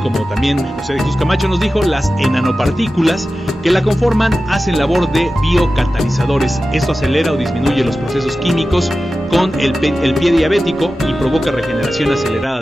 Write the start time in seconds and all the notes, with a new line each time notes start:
Already playing: G2 G#5
0.14 A#5, high bongo, high conga, high timbale, low timbale, maracas
0.36 D#2 G5, high bongo, high conga, high timbale, claves, maracas
0.57 F3 B3 D#4 F5, high bongo, high conga, maracas
0.78 G#5, high bongo, high conga, high timbale, maracas
0.98 C2 B5, high bongo, low bongo, high conga, high timbale, low timbale, claves, maracas
1.19 A5, high bongo, high conga, maracas
1.40 A#5, high bongo, high conga, maracas
1.61 D5, high bongo, high conga, high timbale, claves, maracas
1.82 G5, high bongo, high conga, high timbale, low timbale, maracas
2.03 G2 D#3 A#3 D4 A#5, high conga, maracas
2.24 C6, high bongo, high conga, low conga, high timbale, claves, maracas
2.44 D#6, high bongo, high conga, high timbale, maracas
2.65 F2, high bongo, low bongo, high conga, low timbale, maracas
2.86 high bongo, high conga, high timbale, maracas
3.06 G3 A3 D#4, high bongo, high conga, high timbale, claves, maracas
3.28 high conga, maracas
3.48 high bongo, high conga, high timbale, low timbale, maracas
3.69 C2, high bongo, high conga, high timbale, claves, maracas
3.90 high bongo, high conga, maracas
4.11 A#5, high bongo, high conga, high timbale, maracas
4.31 A#1 A5, high bongo, low bongo, high conga, high timbale, low timbale, claves, maracas
4.53 G5, high bongo, high conga, maracas
4.73 G#3 C4 D4 G#5, high bongo, high conga, maracas
4.94 A5, high bongo, high conga, high timbale, claves, maracas
5.15 A#5, high bongo, high conga, high timbale, low timbale, maracas
5.36 G1 C6, high conga, maracas
5.56 F3 B3 D#4 B5, high bongo, high conga, low conga, high timbale, claves, maracas
5.78 high bongo, high conga, low conga, high timbale, maracas
5.98 C2, high bongo, low bongo, high conga, low timbale, maracas
6.19 G#5, high bongo, high conga, high timbale, maracas
6.40 D#3 A#3 D4 G5, high bongo, high conga, high timbale, claves, maracas
6.61 F5, high conga, maracas
6.82 D#5, high bongo, high conga, high timbale, low timbale, maracas
7.02 F2 C#5, high bongo, high conga, high timbale, claves, maracas
7.24 G3 A3 D#4 D5, high bongo, high conga, maracas
7.45 F5, high bongo, high conga, high timbale, maracas
7.65 A#1 C4, high bongo, low bongo, high conga, high timbale, claves, maracas
7.86 high bongo, high conga, low timbale, maracas
8.08 G#4, high bongo, high conga, maracas
8.27 high bongo, high conga, high timbale, claves, maracas
8.39 G#3 C4 D4
8.49 G4, high bongo, high conga, high timbale, low timbale, maracas
8.70 F2 F4, high conga, maracas
8.80 G#3 C4 D4
8.91 high bongo, high conga, high timbale, claves, maracas
9.11 G#3 C4 D4, high bongo, high conga, high timbale, maracas
9.33 D#2 D#4, high bongo, low bongo, high conga, low timbale, maracas
9.53 G#3 C4 C#4 D4, high bongo, high conga, high timbale, maracas
9.75 high bongo, high conga, high timbale, claves, maracas
9.85 G3 C#4 F4
9.96 high conga, maracas
10.16 high bongo, high conga, high timbale, low timbale, maracas
10.26 G3 C#4 F4
10.37 D#2, high bongo, high conga, high timbale, claves, maracas
10.57 G3 C#4 F4, high bongo, high conga, maracas
10.79 high bongo, high conga, high timbale, maracas
11.00 A#1 G3 C#4 D#4 F4, high bongo, low bongo, high conga, high timbale, low timbale, claves, maracas
11.21 high bongo, high conga, maracas
11.32 G3 C#4 F4
11.43 C5, high bongo, maracas
11.62 high bongo, high conga, high timbale, claves, maracas
11.73 C4 D4 G#4
11.83 A#4, high bongo, high conga, high timbale, low timbale, maracas
12.04 F2 G#4, high conga, maracas
12.14 C4 D4 G#4
12.25 high bongo, high conga, high timbale, claves, maracas